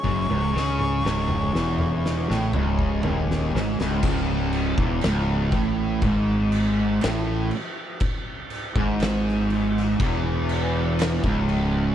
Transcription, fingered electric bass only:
\new Staff \with { instrumentName = "Fingered electric bass" } { \clef bass \time 4/4 \key cis \minor \tempo 4 = 60 fis,,16 cis,,16 cis,8 cis,,8 e,,8. a,,16 cis,,8 dis,,8 gis,,16 cis,,16 | cis,,8. e,,16 cis,,8 a,,8 gis,,4 a,,8 r8 | r8. gis,,4~ gis,,16 e,,4~ e,,16 cis,,8. | }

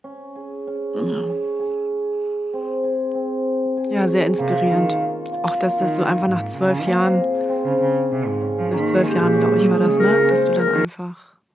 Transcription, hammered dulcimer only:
\new Staff \with { instrumentName = "Hammered dulcimer" } { \time 7/8 \key des \lydian \tempo 4 = 97 des'8 aes'8 des'8 aes'8 des'8 aes'4 | r8 c'8 aes'8 c'4 aes'8 des'8 | bes8 f'8 bes8 f'8 bes8 f'4 | r8 c'8 aes'8 c'4 aes'8 des'8 |
des'8 aes8 des'8 aes'8 des'8 aes'4 | }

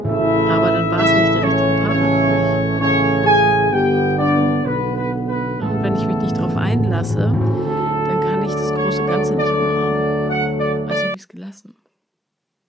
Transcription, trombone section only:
\new Staff \with { instrumentName = "Trombone section" } { \clef bass \time 4/4 \key d \lydian \tempo 4 = 65 <cis a>4 <cis a>4 <cis a>4 <cis a>4 | <d b>4 <d b>4 <cis b>4. r8 | <d fis>1 | }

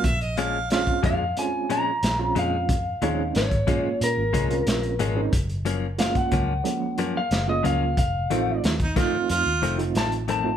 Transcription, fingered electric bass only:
\new Staff \with { instrumentName = "Fingered electric bass" } { \clef bass \time 4/4 \key bes \minor \tempo 4 = 91 bes,,4. f,8 r4 bes,,8 f,8~ | f,8 ees,8 aes,,8 r8 bes,16 aes,,16 c,8 bes,,8 aes,,8 | ges,,4. des,8 r4 ges,,8 des,8 | f,,8 a,,8 ees,8 r8 f,16 ees,16 f,,8 a,,4 | }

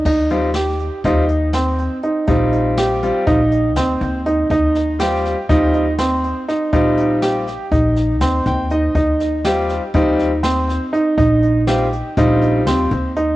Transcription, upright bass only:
\new Staff \with { instrumentName = "Upright bass" } { \clef bass \time 9/8 \key ees \major \tempo 4. = 81 ees,2 ees,2 r8 | bes,,2 bes,,4 ees,8 ees,4 | ees,2 ees,2 r8 | bes,,2 bes,,4 ees,8 ees,4 |
ees,2 ees,2 r8 | bes,,2 bes,,4 ees,8 ees,4 | }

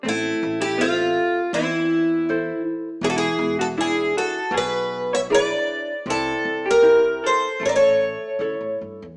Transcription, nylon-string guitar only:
\new Staff \with { instrumentName = "Nylon-string guitar" } { \time 4/4 \key a \phrygian \tempo 4 = 78 a4 <a' c'' e''>4 e4 <e' a' c''>4 | e4 <d' e' b'>4 b,4 <d' e' gis'>4 | c4 <c' e' g'>4 a4 <e' a' cis''>4 | }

